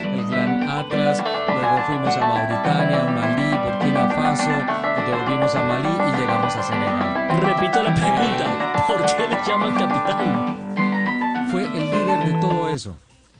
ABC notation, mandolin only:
X:1
M:4/4
L:1/8
Q:1/4=207
K:G
V:1 name="Mandolin"
d _e =e f g B d f- | f z b _a =a d f a | g a f d e G c e | d c d f g f (3g a g |
f e d c d4- | d2 z c B c d _e | e G c e e f g _a | f g a _b a d f a |
b c' d' d'3 z2 | z2 c' _b =b a f =f | e d c A4- A |]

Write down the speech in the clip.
el Gran Atlas, luego fuimos a Mauritania, Malí, Burkina Faso, nos devolvimos a Malí y llegamos a Senegal. Repito la pregunta, Eh, ¿por qué le llaman capitán? Fue el líder de todo eso.